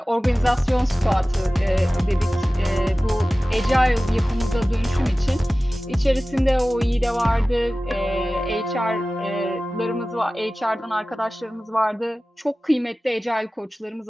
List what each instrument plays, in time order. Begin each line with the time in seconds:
0.24 acid bass F2, ambient pad F3 F4, analog synth pad F4, kick, closed hi-hat
0.35 analog synth bass F1, closed hi-hat
0.46 analog synth bass F1, acid bass D#2, closed hi-hat, open hi-hat
0.57 analog synth bass F1, acid bass F1, closed hi-hat
0.66 analog synth pad C5, kick, snare, closed hi-hat, open hi-hat
0.74 analog synth pad F5
0.79 analog synth bass F1, acid bass F2, snare, closed hi-hat
0.90 analog synth bass F1, acid bass F2, closed hi-hat, open hi-hat
1.01 analog synth bass F1, acid bass F2, snare, closed hi-hat
1.12 kick, closed hi-hat
1.23 analog synth bass F1, acid bass D#2, closed hi-hat
1.32 analog synth bass F1, acid bass F1, analog synth pad C6, closed hi-hat, open hi-hat
1.45 analog synth bass F1, closed hi-hat
1.56 acid bass F2, kick, snare, closed hi-hat
1.67 analog synth bass F1, acid bass F2, closed hi-hat
1.77 analog synth bass F2, acid bass F2, closed hi-hat, open hi-hat
1.89 analog synth bass F1, closed hi-hat
1.94 closed hi-hat
1.99 acid bass D#2, kick, closed hi-hat
2.10 acid bass F1, analog synth bass F2, closed hi-hat
2.21 analog synth bass F2, closed hi-hat, open hi-hat
2.32 analog synth bass F2, acid bass F2, closed hi-hat
2.43 acid bass F2, kick, snare, closed hi-hat
2.54 analog synth bass F1, acid bass F2, closed hi-hat
2.65 analog synth bass F1, closed hi-hat, open hi-hat
2.76 analog synth bass F1, acid bass D#2, closed hi-hat
2.87 acid bass F1, kick, closed hi-hat
2.98 analog synth bass F2, closed hi-hat
3.09 analog synth bass F1, acid bass F2, closed hi-hat, open hi-hat
3.20 analog synth bass F2, acid bass F2, closed hi-hat
3.31 acid bass F2, kick, snare, closed hi-hat
3.42 analog synth bass F1, closed hi-hat
3.52 analog synth bass F1, acid bass D#2, snare, open hi-hat
3.58 snare, open hi-hat
3.64 analog synth bass F1, acid bass F1, snare, closed hi-hat, open hi-hat
3.69 snare, closed hi-hat, open hi-hat
3.74 kick, closed hi-hat
3.86 analog synth bass F1, acid bass F2, closed hi-hat
3.96 analog synth bass F1, acid bass F2, closed hi-hat, open hi-hat
4.08 analog synth bass F1, acid bass F2, closed hi-hat
4.18 kick, snare, closed hi-hat, open hi-hat
4.29 analog synth bass F1, acid bass D#2, snare, closed hi-hat
4.40 analog synth bass F1, acid bass F1, closed hi-hat, open hi-hat
4.51 analog synth bass F1, snare, closed hi-hat
4.62 acid bass F2, kick, closed hi-hat
4.73 analog synth bass F1, acid bass F2, closed hi-hat
4.84 analog synth bass F1, acid bass F2, closed hi-hat, open hi-hat
4.95 analog synth bass F1, closed hi-hat
5.06 acid bass D#2, kick, snare, closed hi-hat
5.17 analog synth bass F1, acid bass F1, closed hi-hat
5.28 analog synth bass F2, closed hi-hat, open hi-hat
5.39 analog synth bass F1, acid bass F2, closed hi-hat
5.44 closed hi-hat
5.50 kick, closed hi-hat
5.61 closed hi-hat
5.72 open hi-hat
5.83 closed hi-hat
5.94 kick, closed hi-hat
6.05 closed hi-hat
6.15 open hi-hat
6.27 closed hi-hat
6.37 kick, closed hi-hat
6.48 closed hi-hat
6.59 open hi-hat
6.70 closed hi-hat
6.81 kick, closed hi-hat
6.92 closed hi-hat
7.03 open hi-hat
7.14 closed hi-hat
7.20 closed hi-hat
7.25 analog synth bass F1, acid bass F2, ambient pad F3 F4, analog synth pad F4, kick
7.32 analog synth pad C5
7.38 analog synth pad F5
7.45 analog synth pad C6
7.91 cross-stick